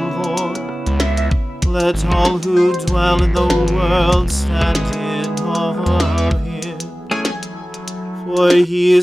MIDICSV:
0, 0, Header, 1, 6, 480
1, 0, Start_track
1, 0, Key_signature, 4, "minor"
1, 0, Tempo, 625000
1, 1247, Time_signature, 4, 2, 24, 8
1, 6645, End_track
2, 0, Start_track
2, 0, Title_t, "Digital synth lead"
2, 0, Program_c, 0, 84
2, 769, Note_on_c, 0, 76, 87
2, 855, Note_off_c, 0, 76, 0
2, 906, Note_on_c, 0, 76, 79
2, 971, Note_off_c, 0, 76, 0
2, 1969, Note_on_c, 0, 72, 97
2, 2118, Note_off_c, 0, 72, 0
2, 2584, Note_on_c, 0, 71, 91
2, 2650, Note_off_c, 0, 71, 0
2, 2690, Note_on_c, 0, 71, 76
2, 2776, Note_off_c, 0, 71, 0
2, 4607, Note_on_c, 0, 76, 88
2, 4694, Note_off_c, 0, 76, 0
2, 4744, Note_on_c, 0, 76, 78
2, 4810, Note_off_c, 0, 76, 0
2, 5467, Note_on_c, 0, 80, 90
2, 5531, Note_off_c, 0, 80, 0
2, 5566, Note_on_c, 0, 80, 79
2, 5654, Note_off_c, 0, 80, 0
2, 6645, End_track
3, 0, Start_track
3, 0, Title_t, "Clean electric guitar"
3, 0, Program_c, 1, 27
3, 0, Note_on_c, 1, 59, 94
3, 0, Note_on_c, 1, 61, 89
3, 0, Note_on_c, 1, 64, 90
3, 0, Note_on_c, 1, 68, 108
3, 1234, Note_off_c, 1, 59, 0
3, 1234, Note_off_c, 1, 61, 0
3, 1234, Note_off_c, 1, 64, 0
3, 1234, Note_off_c, 1, 68, 0
3, 1623, Note_on_c, 1, 56, 89
3, 1625, Note_on_c, 1, 60, 78
3, 1629, Note_on_c, 1, 63, 80
3, 1630, Note_on_c, 1, 66, 95
3, 1763, Note_off_c, 1, 56, 0
3, 1763, Note_off_c, 1, 60, 0
3, 1763, Note_off_c, 1, 66, 0
3, 1764, Note_off_c, 1, 63, 0
3, 3540, Note_on_c, 1, 56, 97
3, 3543, Note_on_c, 1, 59, 92
3, 3545, Note_on_c, 1, 64, 89
3, 3549, Note_on_c, 1, 68, 105
3, 5074, Note_off_c, 1, 56, 0
3, 5074, Note_off_c, 1, 59, 0
3, 5074, Note_off_c, 1, 64, 0
3, 5074, Note_off_c, 1, 68, 0
3, 5462, Note_on_c, 1, 57, 89
3, 5462, Note_on_c, 1, 61, 81
3, 5464, Note_on_c, 1, 64, 81
3, 5464, Note_on_c, 1, 68, 97
3, 5602, Note_off_c, 1, 57, 0
3, 5602, Note_off_c, 1, 61, 0
3, 5602, Note_off_c, 1, 64, 0
3, 5602, Note_off_c, 1, 68, 0
3, 6645, End_track
4, 0, Start_track
4, 0, Title_t, "Ambient pad"
4, 0, Program_c, 2, 92
4, 0, Note_on_c, 2, 49, 84
4, 0, Note_on_c, 2, 59, 77
4, 0, Note_on_c, 2, 64, 75
4, 1214, Note_off_c, 2, 64, 0
4, 1227, Note_off_c, 2, 49, 0
4, 1227, Note_off_c, 2, 59, 0
4, 1246, Note_on_c, 2, 56, 85
4, 1247, Note_on_c, 2, 60, 74
4, 1247, Note_on_c, 2, 66, 92
4, 3147, Note_off_c, 2, 56, 0
4, 3148, Note_off_c, 2, 60, 0
4, 3148, Note_off_c, 2, 66, 0
4, 3170, Note_on_c, 2, 52, 85
4, 3170, Note_on_c, 2, 68, 90
4, 3171, Note_on_c, 2, 59, 77
4, 5069, Note_off_c, 2, 52, 0
4, 5069, Note_off_c, 2, 68, 0
4, 5070, Note_off_c, 2, 59, 0
4, 5089, Note_on_c, 2, 54, 82
4, 5089, Note_on_c, 2, 64, 76
4, 5089, Note_on_c, 2, 69, 92
4, 6645, Note_off_c, 2, 54, 0
4, 6645, Note_off_c, 2, 64, 0
4, 6645, Note_off_c, 2, 69, 0
4, 6645, End_track
5, 0, Start_track
5, 0, Title_t, "Analog synth bass"
5, 0, Program_c, 3, 38
5, 666, Note_on_c, 3, 37, 98
5, 992, Note_off_c, 3, 37, 0
5, 1489, Note_on_c, 3, 32, 97
5, 1711, Note_off_c, 3, 32, 0
5, 2209, Note_on_c, 3, 32, 99
5, 2563, Note_off_c, 3, 32, 0
5, 2586, Note_on_c, 3, 36, 97
5, 2671, Note_off_c, 3, 36, 0
5, 2689, Note_on_c, 3, 32, 95
5, 3043, Note_off_c, 3, 32, 0
5, 3065, Note_on_c, 3, 32, 97
5, 3151, Note_off_c, 3, 32, 0
5, 3168, Note_on_c, 3, 28, 99
5, 3282, Note_off_c, 3, 28, 0
5, 3303, Note_on_c, 3, 37, 99
5, 3630, Note_off_c, 3, 37, 0
5, 3648, Note_on_c, 3, 32, 102
5, 3762, Note_off_c, 3, 32, 0
5, 4502, Note_on_c, 3, 40, 99
5, 4830, Note_off_c, 3, 40, 0
5, 6645, End_track
6, 0, Start_track
6, 0, Title_t, "Drums"
6, 183, Note_on_c, 9, 42, 35
6, 260, Note_off_c, 9, 42, 0
6, 287, Note_on_c, 9, 42, 79
6, 364, Note_off_c, 9, 42, 0
6, 424, Note_on_c, 9, 37, 39
6, 424, Note_on_c, 9, 42, 51
6, 501, Note_off_c, 9, 37, 0
6, 501, Note_off_c, 9, 42, 0
6, 527, Note_on_c, 9, 37, 39
6, 604, Note_off_c, 9, 37, 0
6, 664, Note_on_c, 9, 42, 36
6, 741, Note_off_c, 9, 42, 0
6, 766, Note_on_c, 9, 38, 123
6, 766, Note_on_c, 9, 42, 78
6, 843, Note_off_c, 9, 38, 0
6, 843, Note_off_c, 9, 42, 0
6, 901, Note_on_c, 9, 42, 53
6, 978, Note_off_c, 9, 42, 0
6, 1009, Note_on_c, 9, 36, 109
6, 1085, Note_off_c, 9, 36, 0
6, 1246, Note_on_c, 9, 42, 81
6, 1249, Note_on_c, 9, 36, 116
6, 1323, Note_off_c, 9, 42, 0
6, 1325, Note_off_c, 9, 36, 0
6, 1383, Note_on_c, 9, 42, 55
6, 1460, Note_off_c, 9, 42, 0
6, 1625, Note_on_c, 9, 36, 105
6, 1702, Note_off_c, 9, 36, 0
6, 1728, Note_on_c, 9, 38, 121
6, 1728, Note_on_c, 9, 42, 76
6, 1805, Note_off_c, 9, 38, 0
6, 1805, Note_off_c, 9, 42, 0
6, 1864, Note_on_c, 9, 42, 53
6, 1941, Note_off_c, 9, 42, 0
6, 2105, Note_on_c, 9, 42, 36
6, 2181, Note_off_c, 9, 42, 0
6, 2208, Note_on_c, 9, 42, 78
6, 2209, Note_on_c, 9, 36, 61
6, 2285, Note_off_c, 9, 36, 0
6, 2285, Note_off_c, 9, 42, 0
6, 2448, Note_on_c, 9, 36, 103
6, 2525, Note_off_c, 9, 36, 0
6, 2585, Note_on_c, 9, 37, 37
6, 2585, Note_on_c, 9, 42, 36
6, 2662, Note_off_c, 9, 37, 0
6, 2662, Note_off_c, 9, 42, 0
6, 2688, Note_on_c, 9, 38, 117
6, 2688, Note_on_c, 9, 42, 80
6, 2765, Note_off_c, 9, 38, 0
6, 2765, Note_off_c, 9, 42, 0
6, 2825, Note_on_c, 9, 42, 51
6, 2902, Note_off_c, 9, 42, 0
6, 3168, Note_on_c, 9, 36, 110
6, 3168, Note_on_c, 9, 42, 83
6, 3244, Note_off_c, 9, 42, 0
6, 3245, Note_off_c, 9, 36, 0
6, 3304, Note_on_c, 9, 42, 55
6, 3381, Note_off_c, 9, 42, 0
6, 3544, Note_on_c, 9, 36, 105
6, 3621, Note_off_c, 9, 36, 0
6, 3647, Note_on_c, 9, 38, 117
6, 3647, Note_on_c, 9, 42, 79
6, 3724, Note_off_c, 9, 38, 0
6, 3724, Note_off_c, 9, 42, 0
6, 3785, Note_on_c, 9, 42, 53
6, 3862, Note_off_c, 9, 42, 0
6, 4024, Note_on_c, 9, 42, 37
6, 4101, Note_off_c, 9, 42, 0
6, 4127, Note_on_c, 9, 42, 79
6, 4204, Note_off_c, 9, 42, 0
6, 4263, Note_on_c, 9, 37, 41
6, 4263, Note_on_c, 9, 42, 52
6, 4340, Note_off_c, 9, 37, 0
6, 4340, Note_off_c, 9, 42, 0
6, 4366, Note_on_c, 9, 37, 18
6, 4389, Note_off_c, 9, 37, 0
6, 4389, Note_on_c, 9, 37, 21
6, 4412, Note_off_c, 9, 37, 0
6, 4412, Note_on_c, 9, 37, 25
6, 4434, Note_off_c, 9, 37, 0
6, 4434, Note_on_c, 9, 37, 30
6, 4446, Note_off_c, 9, 37, 0
6, 4446, Note_on_c, 9, 37, 31
6, 4480, Note_off_c, 9, 37, 0
6, 4480, Note_on_c, 9, 37, 36
6, 4503, Note_on_c, 9, 42, 35
6, 4557, Note_off_c, 9, 37, 0
6, 4580, Note_off_c, 9, 42, 0
6, 4608, Note_on_c, 9, 38, 114
6, 4608, Note_on_c, 9, 42, 81
6, 4684, Note_off_c, 9, 38, 0
6, 4684, Note_off_c, 9, 42, 0
6, 4745, Note_on_c, 9, 42, 54
6, 4822, Note_off_c, 9, 42, 0
6, 4847, Note_on_c, 9, 36, 101
6, 4924, Note_off_c, 9, 36, 0
6, 5087, Note_on_c, 9, 42, 87
6, 5164, Note_off_c, 9, 42, 0
6, 5224, Note_on_c, 9, 42, 57
6, 5301, Note_off_c, 9, 42, 0
6, 5464, Note_on_c, 9, 38, 39
6, 5464, Note_on_c, 9, 42, 39
6, 5541, Note_off_c, 9, 38, 0
6, 5541, Note_off_c, 9, 42, 0
6, 5567, Note_on_c, 9, 38, 119
6, 5567, Note_on_c, 9, 42, 83
6, 5644, Note_off_c, 9, 38, 0
6, 5644, Note_off_c, 9, 42, 0
6, 5705, Note_on_c, 9, 42, 55
6, 5781, Note_off_c, 9, 42, 0
6, 5945, Note_on_c, 9, 42, 37
6, 6022, Note_off_c, 9, 42, 0
6, 6049, Note_on_c, 9, 42, 81
6, 6126, Note_off_c, 9, 42, 0
6, 6425, Note_on_c, 9, 37, 18
6, 6425, Note_on_c, 9, 42, 37
6, 6452, Note_off_c, 9, 37, 0
6, 6452, Note_on_c, 9, 37, 20
6, 6476, Note_off_c, 9, 37, 0
6, 6476, Note_on_c, 9, 37, 22
6, 6502, Note_off_c, 9, 42, 0
6, 6503, Note_off_c, 9, 37, 0
6, 6503, Note_on_c, 9, 37, 24
6, 6529, Note_off_c, 9, 37, 0
6, 6529, Note_on_c, 9, 37, 28
6, 6529, Note_on_c, 9, 38, 117
6, 6529, Note_on_c, 9, 42, 84
6, 6562, Note_off_c, 9, 37, 0
6, 6562, Note_on_c, 9, 37, 30
6, 6597, Note_off_c, 9, 37, 0
6, 6597, Note_on_c, 9, 37, 34
6, 6606, Note_off_c, 9, 38, 0
6, 6606, Note_off_c, 9, 42, 0
6, 6645, Note_off_c, 9, 37, 0
6, 6645, End_track
0, 0, End_of_file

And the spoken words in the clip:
Lord. Let all who dwell in the world stand in awe of him. For he